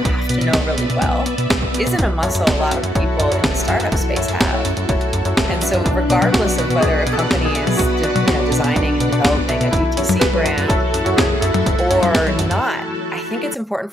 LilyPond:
<<
  \new Staff \with { instrumentName = "String machine" } { \time 4/4 \key b \minor \tempo 4 = 124 <b b' d'' e''>1 | <e' fis' a'>1~ | <e' fis' a'>1 | <b b' d'' fis''>1~ |
<b b' d'' fis''>1 | <e' fis' a'>1~ | <e' fis' a'>1 | }
  \new Staff \with { instrumentName = "Grand piano" } { \time 4/4 \key b \minor r1 | r8 <e' fis' a' cis''>16 r8 <e' fis' a' cis''>16 r8 <e' fis' a' cis''>8. <e' fis' a' cis''>8. <e' fis' a' e''>8~ | <e' fis' a' e''>8 <e' fis' a' cis''>16 r8 <e' fis' a' cis''>16 r8 <e' fis' a' cis''>8. <e' fis' a' cis''>8. <d' fis' b' e''>8~ | <d' fis' b' e''>8 <d' fis' b' d''>16 r8 <d' fis' b' d''>16 r8 <d' fis' b' d''>8. <d' fis' b' d''>8. <d' fis' b' e''>8~ |
<d' fis' b' e''>8 <d' fis' b' d''>16 r8 <d' fis' b' d''>16 r8 <d' fis' b' d''>8. <d' fis' b' d''>8. <e' fis' a' e''>8~ | <e' fis' a' e''>8 <e' fis' a' cis''>16 r8 <e' fis' a' cis''>16 r8 <e' fis' a' cis''>8. <e' fis' a' cis''>8. <e' fis' a' e''>8~ | <e' fis' a' e''>8 <e' fis' a' cis''>16 r8 <e' fis' a' cis''>16 r2 r8 | }
  \new Staff \with { instrumentName = "Electric grand piano" } { \time 4/4 \key b \minor r1 | r1 | r1 | d'4 fis'4 \tuplet 3/2 { gis'4 a'8~ a'8 gis'4 } |
fis'4 fis'8 d'4. r4 | e'4 b'4 a'8. fis'16 gis'8 a'8~ | a'8 r2. r8 | }
  \new Staff \with { instrumentName = "Analog synth bass" } { \clef bass \time 4/4 \key b \minor b,,16 r16 b,16 b,16 b,,16 r16 b,16 b,16 b,,16 r16 b,16 b,16 b,,16 r16 b,16 b,16 | fis,,16 r16 fis,16 fis,16 fis,,16 r16 fis,16 fis,16 fis,,16 r16 fis,16 fis,16 fis,,16 r16 fis,16 fis,16 | fis,,16 r16 fis,16 fis,16 fis,,16 r16 fis,16 fis,16 fis,,16 r16 fis,16 fis,16 fis,,16 r16 fis,16 fis,16 | b,,16 r16 b,16 b,16 b,,16 r16 b,16 b,16 b,,16 r16 b,16 b,16 b,,16 r16 b,16 b,16 |
b,,16 r16 b,16 b,16 b,,16 r16 b,16 b,16 b,,16 r16 b,16 b,16 b,,16 r16 b,16 b,16 | fis,,16 r16 fis,16 fis,16 fis,,16 r16 fis,16 fis,16 fis,,16 r16 fis,16 fis,16 fis,,16 r16 fis,16 fis,16 | fis,,16 r16 fis,16 fis,16 fis,,16 r16 fis,16 fis,16 r2 | }
  \new DrumStaff \with { instrumentName = "Drums" } \drummode { \time 4/4 <hh bd>8 hh16 hh16 <hh bd sn>8 hh16 hh16 <hh bd>8 hh16 hh16 <hh bd sn>16 bd16 hh16 hh16 | <hh bd>8 hh16 hh16 <hh bd sn>8 hh16 hh16 <hh bd>8 hh16 hh16 <hh bd sn>8 hh16 hh16 | <hh bd>8 hh16 hh16 <hh bd sn>8 hh16 hh16 <hh bd>16 hh16 hh16 hh16 <hh bd sn>16 bd16 hh16 hh16 | <hh bd>8 hh16 <hh tommh>16 <hh bd sn>16 tommh16 hh16 hh16 <hh bd>8 hh16 hh16 <hh bd sn>8 hh16 <hh tommh>16 |
<hh bd>8 hh16 <hh tommh>16 <hh bd sn>8 hh16 hh16 <hh bd>8 hh16 hh16 <hh bd sn>16 bd16 hh16 hh16 | <hh bd>8 hh16 <hh tommh>16 <hh bd sn>16 tommh16 hh16 hh16 <hh bd>8 hh16 hh16 <hh bd sn>8 hh16 <hh tommh>16 | <hh bd>16 hh16 hh16 <hh tommh>16 <hh bd sn>16 <hh tommh>16 hh16 hh16 r4 r4 | }
>>